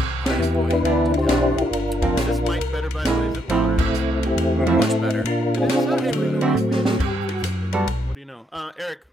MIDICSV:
0, 0, Header, 1, 5, 480
1, 0, Start_track
1, 0, Key_signature, 0, "major"
1, 0, Tempo, 438917
1, 1894, Time_signature, 4, 2, 24, 8
1, 8911, End_track
2, 0, Start_track
2, 0, Title_t, "Tonewheel organ"
2, 0, Program_c, 0, 16
2, 324, Note_on_c, 0, 67, 84
2, 327, Note_on_c, 0, 59, 54
2, 331, Note_on_c, 0, 64, 57
2, 790, Note_off_c, 0, 64, 0
2, 796, Note_on_c, 0, 71, 102
2, 798, Note_on_c, 0, 62, 63
2, 800, Note_off_c, 0, 67, 0
2, 803, Note_on_c, 0, 64, 62
2, 1225, Note_off_c, 0, 59, 0
2, 1230, Note_off_c, 0, 71, 0
2, 1271, Note_off_c, 0, 64, 0
2, 1285, Note_on_c, 0, 64, 71
2, 1285, Note_on_c, 0, 72, 111
2, 1289, Note_on_c, 0, 67, 73
2, 1700, Note_off_c, 0, 62, 0
2, 1715, Note_off_c, 0, 72, 0
2, 1764, Note_on_c, 0, 65, 62
2, 1765, Note_on_c, 0, 70, 79
2, 1772, Note_on_c, 0, 62, 61
2, 1868, Note_off_c, 0, 64, 0
2, 1870, Note_off_c, 0, 67, 0
2, 2828, Note_off_c, 0, 65, 0
2, 2831, Note_off_c, 0, 62, 0
2, 3144, Note_off_c, 0, 70, 0
2, 4157, Note_on_c, 0, 64, 76
2, 4158, Note_on_c, 0, 60, 55
2, 4160, Note_on_c, 0, 57, 55
2, 4590, Note_off_c, 0, 64, 0
2, 4639, Note_off_c, 0, 60, 0
2, 4649, Note_on_c, 0, 67, 88
2, 4652, Note_on_c, 0, 60, 60
2, 4653, Note_on_c, 0, 64, 60
2, 5061, Note_off_c, 0, 57, 0
2, 5077, Note_off_c, 0, 67, 0
2, 5107, Note_off_c, 0, 64, 0
2, 5109, Note_off_c, 0, 60, 0
2, 5119, Note_on_c, 0, 69, 91
2, 5120, Note_on_c, 0, 64, 66
2, 5122, Note_on_c, 0, 60, 68
2, 5551, Note_off_c, 0, 69, 0
2, 5705, Note_off_c, 0, 64, 0
2, 5706, Note_off_c, 0, 60, 0
2, 5759, Note_on_c, 0, 62, 74
2, 5760, Note_on_c, 0, 65, 74
2, 5763, Note_on_c, 0, 70, 98
2, 6073, Note_off_c, 0, 70, 0
2, 6077, Note_off_c, 0, 62, 0
2, 6086, Note_on_c, 0, 60, 64
2, 6090, Note_on_c, 0, 62, 69
2, 6097, Note_on_c, 0, 68, 105
2, 6567, Note_off_c, 0, 68, 0
2, 6571, Note_off_c, 0, 65, 0
2, 6584, Note_on_c, 0, 65, 77
2, 6668, Note_off_c, 0, 60, 0
2, 6670, Note_off_c, 0, 62, 0
2, 6711, Note_off_c, 0, 65, 0
2, 6713, Note_on_c, 0, 54, 55
2, 6718, Note_on_c, 0, 57, 50
2, 6731, Note_on_c, 0, 60, 77
2, 7464, Note_off_c, 0, 60, 0
2, 7619, Note_off_c, 0, 54, 0
2, 7622, Note_off_c, 0, 57, 0
2, 7696, Note_on_c, 0, 67, 70
2, 7981, Note_off_c, 0, 67, 0
2, 7999, Note_on_c, 0, 66, 75
2, 8143, Note_off_c, 0, 66, 0
2, 8911, End_track
3, 0, Start_track
3, 0, Title_t, "Hollow-body jazz guitar"
3, 0, Program_c, 1, 26
3, 930, Note_on_c, 1, 52, 58
3, 941, Note_on_c, 1, 59, 67
3, 949, Note_on_c, 1, 62, 73
3, 1216, Note_off_c, 1, 52, 0
3, 1222, Note_off_c, 1, 59, 0
3, 1225, Note_off_c, 1, 62, 0
3, 1415, Note_on_c, 1, 52, 47
3, 1418, Note_on_c, 1, 59, 49
3, 1421, Note_on_c, 1, 62, 52
3, 1698, Note_off_c, 1, 52, 0
3, 1700, Note_off_c, 1, 59, 0
3, 1701, Note_off_c, 1, 62, 0
3, 2210, Note_on_c, 1, 53, 60
3, 2216, Note_on_c, 1, 58, 60
3, 2221, Note_on_c, 1, 60, 63
3, 2357, Note_off_c, 1, 53, 0
3, 2361, Note_off_c, 1, 58, 0
3, 2363, Note_off_c, 1, 60, 0
3, 3348, Note_on_c, 1, 56, 54
3, 3352, Note_on_c, 1, 58, 56
3, 3358, Note_on_c, 1, 64, 67
3, 3625, Note_off_c, 1, 56, 0
3, 3627, Note_off_c, 1, 58, 0
3, 3630, Note_off_c, 1, 64, 0
3, 3821, Note_on_c, 1, 53, 60
3, 3832, Note_on_c, 1, 57, 61
3, 3833, Note_on_c, 1, 60, 64
3, 3836, Note_on_c, 1, 64, 68
3, 4101, Note_off_c, 1, 53, 0
3, 4107, Note_off_c, 1, 57, 0
3, 4108, Note_off_c, 1, 60, 0
3, 4109, Note_off_c, 1, 64, 0
3, 5098, Note_on_c, 1, 53, 61
3, 5100, Note_on_c, 1, 57, 71
3, 5111, Note_on_c, 1, 60, 68
3, 5117, Note_on_c, 1, 64, 64
3, 5242, Note_off_c, 1, 53, 0
3, 5243, Note_off_c, 1, 57, 0
3, 5248, Note_off_c, 1, 60, 0
3, 5251, Note_off_c, 1, 64, 0
3, 7015, Note_on_c, 1, 50, 62
3, 7019, Note_on_c, 1, 57, 64
3, 7023, Note_on_c, 1, 60, 77
3, 7030, Note_on_c, 1, 66, 76
3, 7160, Note_off_c, 1, 50, 0
3, 7162, Note_off_c, 1, 57, 0
3, 7164, Note_off_c, 1, 60, 0
3, 7167, Note_off_c, 1, 66, 0
3, 8453, Note_on_c, 1, 55, 54
3, 8457, Note_on_c, 1, 59, 57
3, 8460, Note_on_c, 1, 66, 57
3, 8466, Note_on_c, 1, 69, 60
3, 8599, Note_off_c, 1, 55, 0
3, 8601, Note_off_c, 1, 59, 0
3, 8602, Note_off_c, 1, 66, 0
3, 8605, Note_off_c, 1, 69, 0
3, 8911, End_track
4, 0, Start_track
4, 0, Title_t, "Tonewheel organ"
4, 0, Program_c, 2, 16
4, 0, Note_on_c, 2, 36, 70
4, 427, Note_on_c, 2, 40, 83
4, 434, Note_off_c, 2, 36, 0
4, 905, Note_off_c, 2, 40, 0
4, 911, Note_on_c, 2, 38, 75
4, 1387, Note_off_c, 2, 38, 0
4, 1397, Note_on_c, 2, 35, 83
4, 1696, Note_off_c, 2, 35, 0
4, 1709, Note_on_c, 2, 35, 36
4, 1796, Note_off_c, 2, 35, 0
4, 1869, Note_on_c, 2, 31, 75
4, 2347, Note_off_c, 2, 31, 0
4, 2358, Note_on_c, 2, 34, 84
4, 2832, Note_off_c, 2, 34, 0
4, 2839, Note_on_c, 2, 36, 77
4, 3312, Note_off_c, 2, 36, 0
4, 3319, Note_on_c, 2, 34, 81
4, 3620, Note_off_c, 2, 34, 0
4, 3644, Note_on_c, 2, 34, 40
4, 3728, Note_off_c, 2, 34, 0
4, 3808, Note_on_c, 2, 33, 80
4, 4277, Note_off_c, 2, 33, 0
4, 4287, Note_on_c, 2, 36, 90
4, 4756, Note_off_c, 2, 36, 0
4, 4766, Note_on_c, 2, 40, 79
4, 5236, Note_off_c, 2, 40, 0
4, 5245, Note_on_c, 2, 45, 79
4, 5715, Note_off_c, 2, 45, 0
4, 5730, Note_on_c, 2, 46, 76
4, 6197, Note_off_c, 2, 46, 0
4, 6206, Note_on_c, 2, 48, 79
4, 6675, Note_off_c, 2, 48, 0
4, 6691, Note_on_c, 2, 50, 83
4, 7158, Note_off_c, 2, 50, 0
4, 7164, Note_on_c, 2, 45, 85
4, 7634, Note_off_c, 2, 45, 0
4, 7648, Note_on_c, 2, 43, 70
4, 8116, Note_off_c, 2, 43, 0
4, 8122, Note_on_c, 2, 42, 74
4, 8593, Note_off_c, 2, 42, 0
4, 8600, Note_on_c, 2, 35, 73
4, 8911, Note_off_c, 2, 35, 0
4, 8911, End_track
5, 0, Start_track
5, 0, Title_t, "Drums"
5, 283, Note_on_c, 9, 38, 76
5, 285, Note_on_c, 9, 51, 59
5, 392, Note_off_c, 9, 38, 0
5, 394, Note_off_c, 9, 51, 0
5, 457, Note_on_c, 9, 44, 60
5, 567, Note_off_c, 9, 44, 0
5, 770, Note_on_c, 9, 51, 47
5, 880, Note_off_c, 9, 51, 0
5, 931, Note_on_c, 9, 51, 52
5, 1040, Note_off_c, 9, 51, 0
5, 1246, Note_on_c, 9, 51, 40
5, 1355, Note_off_c, 9, 51, 0
5, 1408, Note_on_c, 9, 38, 69
5, 1410, Note_on_c, 9, 44, 58
5, 1410, Note_on_c, 9, 51, 65
5, 1517, Note_off_c, 9, 38, 0
5, 1520, Note_off_c, 9, 44, 0
5, 1520, Note_off_c, 9, 51, 0
5, 1731, Note_on_c, 9, 51, 46
5, 1840, Note_off_c, 9, 51, 0
5, 1895, Note_on_c, 9, 51, 60
5, 2004, Note_off_c, 9, 51, 0
5, 2209, Note_on_c, 9, 36, 65
5, 2212, Note_on_c, 9, 51, 46
5, 2318, Note_off_c, 9, 36, 0
5, 2321, Note_off_c, 9, 51, 0
5, 2374, Note_on_c, 9, 38, 70
5, 2376, Note_on_c, 9, 44, 56
5, 2376, Note_on_c, 9, 51, 68
5, 2483, Note_off_c, 9, 38, 0
5, 2485, Note_off_c, 9, 44, 0
5, 2485, Note_off_c, 9, 51, 0
5, 2693, Note_on_c, 9, 51, 46
5, 2802, Note_off_c, 9, 51, 0
5, 2856, Note_on_c, 9, 51, 60
5, 2965, Note_off_c, 9, 51, 0
5, 3179, Note_on_c, 9, 51, 43
5, 3288, Note_off_c, 9, 51, 0
5, 3336, Note_on_c, 9, 38, 66
5, 3338, Note_on_c, 9, 44, 61
5, 3338, Note_on_c, 9, 51, 66
5, 3445, Note_off_c, 9, 38, 0
5, 3447, Note_off_c, 9, 44, 0
5, 3447, Note_off_c, 9, 51, 0
5, 3658, Note_on_c, 9, 51, 44
5, 3768, Note_off_c, 9, 51, 0
5, 3823, Note_on_c, 9, 51, 57
5, 3932, Note_off_c, 9, 51, 0
5, 4135, Note_on_c, 9, 36, 77
5, 4140, Note_on_c, 9, 49, 72
5, 4244, Note_off_c, 9, 36, 0
5, 4249, Note_off_c, 9, 49, 0
5, 4310, Note_on_c, 9, 44, 54
5, 4419, Note_off_c, 9, 44, 0
5, 4626, Note_on_c, 9, 51, 47
5, 4736, Note_off_c, 9, 51, 0
5, 4788, Note_on_c, 9, 51, 61
5, 4898, Note_off_c, 9, 51, 0
5, 5103, Note_on_c, 9, 51, 44
5, 5213, Note_off_c, 9, 51, 0
5, 5265, Note_on_c, 9, 38, 63
5, 5268, Note_on_c, 9, 44, 51
5, 5268, Note_on_c, 9, 51, 70
5, 5375, Note_off_c, 9, 38, 0
5, 5377, Note_off_c, 9, 44, 0
5, 5377, Note_off_c, 9, 51, 0
5, 5581, Note_on_c, 9, 51, 45
5, 5690, Note_off_c, 9, 51, 0
5, 5747, Note_on_c, 9, 51, 64
5, 5856, Note_off_c, 9, 51, 0
5, 6062, Note_on_c, 9, 51, 45
5, 6172, Note_off_c, 9, 51, 0
5, 6225, Note_on_c, 9, 38, 72
5, 6227, Note_on_c, 9, 44, 54
5, 6227, Note_on_c, 9, 51, 67
5, 6335, Note_off_c, 9, 38, 0
5, 6337, Note_off_c, 9, 44, 0
5, 6337, Note_off_c, 9, 51, 0
5, 6541, Note_on_c, 9, 51, 46
5, 6651, Note_off_c, 9, 51, 0
5, 6702, Note_on_c, 9, 51, 59
5, 6812, Note_off_c, 9, 51, 0
5, 7011, Note_on_c, 9, 51, 41
5, 7120, Note_off_c, 9, 51, 0
5, 7176, Note_on_c, 9, 44, 58
5, 7286, Note_off_c, 9, 44, 0
5, 7341, Note_on_c, 9, 38, 58
5, 7451, Note_off_c, 9, 38, 0
5, 7495, Note_on_c, 9, 38, 82
5, 7604, Note_off_c, 9, 38, 0
5, 7652, Note_on_c, 9, 36, 68
5, 7657, Note_on_c, 9, 49, 62
5, 7761, Note_off_c, 9, 36, 0
5, 7766, Note_off_c, 9, 49, 0
5, 7970, Note_on_c, 9, 51, 42
5, 8079, Note_off_c, 9, 51, 0
5, 8133, Note_on_c, 9, 44, 54
5, 8133, Note_on_c, 9, 51, 68
5, 8242, Note_off_c, 9, 44, 0
5, 8242, Note_off_c, 9, 51, 0
5, 8449, Note_on_c, 9, 51, 44
5, 8559, Note_off_c, 9, 51, 0
5, 8612, Note_on_c, 9, 51, 57
5, 8722, Note_off_c, 9, 51, 0
5, 8911, End_track
0, 0, End_of_file